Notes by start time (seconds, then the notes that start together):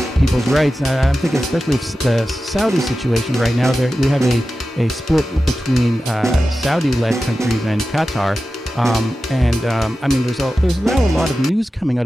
0.16 kick
0.27 kick, hi-hat pedal, ride
0.38 snare
0.46 snare, ride
0.56 kick, ride
0.85 kick, hi-hat pedal, ride
1.03 kick, ride
1.14 kick, ride
1.24 snare
1.34 snare
1.43 kick, hi-hat pedal, ride
1.61 ride
1.72 kick, ride
2.00 kick, hi-hat pedal, ride
2.18 ride
2.29 kick, ride
2.47 ride
2.58 kick, hi-hat pedal, ride
2.68 snare
2.76 snare, ride
2.87 kick, ride
3.16 kick, hi-hat pedal, ride
3.34 snare, ride
3.45 kick, ride
3.63 snare
3.74 kick, hi-hat pedal, ride
3.92 ride
4.03 kick, ride
4.20 snare
4.31 kick, hi-hat pedal, ride
4.49 ride
4.60 kick, ride
4.90 kick, hi-hat pedal, ride
5.07 ride
5.18 kick, ride
5.36 kick
5.47 kick, hi-hat pedal, ride
5.65 ride
5.76 kick, ride
6.05 hi-hat pedal
6.23 snare
6.34 kick, crash
6.63 kick, hi-hat pedal, ride
6.81 ride
6.92 kick, ride
7.10 snare
7.21 kick, hi-hat pedal, ride
7.39 snare
7.50 kick, ride
7.79 kick, hi-hat pedal, ride
7.97 ride
8.08 kick, ride
8.36 kick, hi-hat pedal, ride
8.54 ride
8.66 kick, ride
8.84 snare
8.94 kick, hi-hat pedal, ride
9.24 kick, ride
9.41 kick
9.52 kick, hi-hat pedal, ride
9.70 ride
9.81 kick, ride
10.10 kick, hi-hat pedal, ride
10.28 ride
10.39 kick, ride
10.57 kick
10.69 hi-hat pedal
10.86 snare
10.97 kick, crash
11.07 snare
11.17 snare
11.26 kick, hi-hat pedal, ride
11.44 ride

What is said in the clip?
people's rights. I'm thinking, especially of the Saudi situation right now. There, we have a, a split between uh, Saudi-led countries and Qatar. Um, and um, I mean, there's a, there's now a lot of news coming out